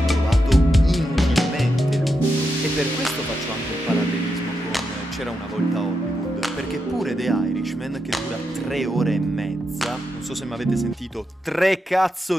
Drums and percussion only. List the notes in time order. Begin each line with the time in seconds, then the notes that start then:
0.09 cross-stick, closed hi-hat
0.32 kick, closed hi-hat
0.52 kick, closed hi-hat
0.74 kick, closed hi-hat
0.94 closed hi-hat
1.18 snare
1.36 snare, closed hi-hat
1.59 closed hi-hat
1.78 closed hi-hat, open hi-hat
1.93 closed hi-hat
2.07 closed hi-hat
3.06 clap
4.75 clap
6.44 clap
8.14 clap
9.82 clap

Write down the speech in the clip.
trovato inutilmente lungo. E per questo faccio anche un parallelismo con C'era una volta Hollywood, perché pure The Irishman, che dura tre ore e mezza, non so se mi avete sentito, tre cazzo